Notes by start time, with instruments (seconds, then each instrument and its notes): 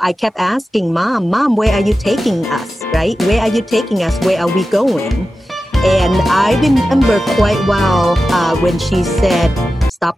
1.66 clean electric guitar A#3 F4 A4 C5, kick, closed hi-hat
1.79 muted clean electric guitar stroke
1.92 muted clean electric guitar stroke, kick, closed hi-hat
2.05 clean electric guitar A#3 F4 A4 D5, snare
2.17 snare, closed hi-hat
2.30 muted clean electric guitar stroke
2.43 clean electric guitar A#3 F4 A4 C5, closed hi-hat
2.56 muted clean electric guitar stroke, snare
2.69 muted clean electric guitar stroke, closed hi-hat
2.81 clean electric guitar A#3 F4 A4 C5
2.94 muted clean electric guitar stroke, kick, closed hi-hat
3.07 muted clean electric guitar stroke
3.20 clean electric guitar A#3 F4 A4 D5, snare, closed hi-hat
3.32 muted clean electric guitar stroke, kick
3.45 clean electric guitar A#3 F4 A4 D5, closed hi-hat
3.58 muted clean electric guitar stroke
3.71 clean electric guitar A#3 F4 A4 C5, closed hi-hat
3.83 muted clean electric guitar stroke
3.96 muted clean electric guitar stroke, closed hi-hat
4.08 clean electric guitar A#3 F4 A4 D5, kick, snare
4.22 snare, closed hi-hat
4.34 muted clean electric guitar stroke
4.47 clean electric guitar A#3 F4 A4 C5, closed hi-hat
4.60 muted clean electric guitar stroke, snare
4.72 muted clean electric guitar stroke, closed hi-hat
4.85 muted clean electric guitar stroke, snare
4.97 clean electric guitar A#3 F4 A4 D5, closed hi-hat
5.10 muted clean electric guitar stroke, kick
5.50 lead electric guitar D5
5.73 fingered electric bass G1, tonewheel organ G2 D3, clean electric guitar A#3 F4 A4 C5, lead electric guitar C5, kick, closed hi-hat
5.87 horn section C4 D4 G4, tonewheel organ F4 A4, muted clean electric guitar stroke, muted conga
5.99 tonewheel organ A#3 C4 F4 A4, muted clean electric guitar stroke, kick, closed hi-hat
6.12 fingered electric bass D2, clean electric guitar A#3 F4 A4 D5, horn section D4 F4 A#4, lead electric guitar A#4, snare, high conga
6.25 tonewheel organ G2 D3, snare, closed hi-hat
6.37 tonewheel organ A#3 C4 F4 A4, muted clean electric guitar stroke, muted conga
6.50 fingered electric bass A#1, clean electric guitar A#3 F4 A4 C5, tonewheel organ F4 A4, lead electric guitar G4, closed hi-hat, high conga
6.63 muted clean electric guitar stroke, snare, low conga
6.76 fingered electric bass F2, tonewheel organ G2 D3, horn section F4 A4 C5, lead electric guitar A#4, muted clean electric guitar stroke, closed hi-hat, muted conga
6.88 tonewheel organ A#3 C4 F4 A4, muted clean electric guitar stroke
7.01 clean electric guitar A#3 F4 A4 D5, horn section D4 F4 A#4, tonewheel organ F4 A4, lead electric guitar C5, kick, open hi-hat, high conga
7.15 muted clean electric guitar stroke
7.27 tonewheel organ G2 D3, clean electric guitar A#3 F4 A4 D5, lead electric guitar C5, snare, closed hi-hat, high conga
7.39 fingered electric bass G2, tonewheel organ A#3 C4 F4 A4, muted clean electric guitar stroke, kick, muted conga
7.52 clean electric guitar A#3 F4 A4 D5, tonewheel organ F4 A4, lead electric guitar D5, closed hi-hat, low conga
7.66 fingered electric bass F#1, muted clean electric guitar stroke
7.78 fingered electric bass G1, tonewheel organ G2 D3, clean electric guitar A#3 F4 A4 C5, closed hi-hat
7.91 horn section C4 D4 G4, tonewheel organ F4 A4, muted clean electric guitar stroke, muted conga
8.04 tonewheel organ A#3 C4 F4 A4, muted clean electric guitar stroke, closed hi-hat
8.16 fingered electric bass G1, clean electric guitar A#3 F4 A4 D5, horn section D4 F4 A#4, kick, snare, high conga
8.28 tonewheel organ G2 D3, snare, closed hi-hat, muted conga
8.42 tonewheel organ A#3 C4 F4 A4, muted clean electric guitar stroke
8.54 fingered electric bass F1, clean electric guitar A#3 F4 A4 C5, tonewheel organ F4 A4, closed hi-hat, high conga
8.67 muted clean electric guitar stroke, snare, low conga
8.79 fingered electric bass G1, horn section F4 A4 C5, muted clean electric guitar stroke, closed hi-hat, muted conga
8.92 tonewheel organ A#3 C4 F4 A4, muted clean electric guitar stroke, snare
9.04 tonewheel organ G2 D3, clean electric guitar A#3 F4 A4 D5, horn section D4 F4 A#4, open hi-hat, high conga
9.18 tonewheel organ A#3 C4 F4 A4, muted clean electric guitar stroke, kick
9.30 clean electric guitar A#3 F4 A4 D5, tonewheel organ F4 A4, horn section F4 A4 C5, snare, closed hi-hat, high conga
9.43 fingered electric bass A#1, tonewheel organ G2 D3, muted clean electric guitar stroke, kick
9.56 fingered electric bass A#1, clean electric guitar A#3 F4 A4 D5, tonewheel organ A#3 C4 F4 A4, closed hi-hat, low conga
9.69 fingered electric bass B1, muted clean electric guitar stroke
9.81 fingered electric bass C2, tonewheel organ C3 G3, clean electric guitar A#3 D4 E4 C5, kick, closed hi-hat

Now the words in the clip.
I kept asking mom, mom, where are you taking us? Right? Where are you taking us? Where are we going? And I remember quite well uh, when she said, stop